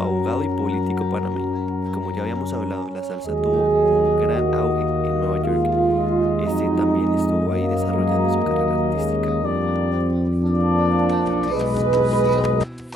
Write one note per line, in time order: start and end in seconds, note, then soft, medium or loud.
0.00 2.88 F#2 soft
0.00 1.99 F#3 soft
0.00 2.85 C#4 soft
0.00 1.94 F#4 soft
0.00 2.85 A#4 soft
2.00 3.23 C#4 soft
3.26 6.47 D#2 soft
3.26 4.38 F#3 soft
3.26 3.84 G#3 soft
3.26 4.34 G#4 medium
3.26 5.45 D#5 soft
3.83 4.37 F#3 soft
4.35 5.42 A#3 soft
4.35 5.45 A#3 soft
4.35 5.43 F#4 medium
5.43 6.46 G#3 soft
5.43 5.96 A#3 soft
5.43 6.47 F4 medium
5.43 5.96 F5 soft
5.95 7.46 G#3 soft
5.95 7.45 D#5 soft
6.46 7.48 F2 soft
6.46 6.96 F#3 soft
6.46 7.30 D#4 medium
6.96 7.49 G#3 soft
7.46 8.45 F#2 medium
7.46 7.99 F#3 soft
7.46 9.88 A#3 medium
7.46 7.98 A#3 medium
7.46 9.46 D#5 soft
7.96 8.46 F#3 soft
7.96 8.45 G#3 soft
8.46 9.44 D#2 soft
8.46 8.95 F#3 soft
8.46 8.96 A#3 soft
8.95 9.42 G#3 medium
8.95 9.44 C#4 medium
9.42 11.36 F2 medium
9.42 10.13 G3 soft
9.42 9.93 D4 medium
9.42 10.15 D5 soft
9.92 10.24 C4 medium
10.41 11.49 F3 medium
10.41 11.54 A#3 medium
10.41 11.49 D4 medium
10.41 11.50 D5 soft
11.51 12.64 B1 medium
11.51 12.64 G#3 medium
11.51 12.56 G#3 medium
11.51 12.51 B4 medium
11.51 12.64 D#5 soft
12.54 12.64 F#3 medium
12.54 12.64 A#4 medium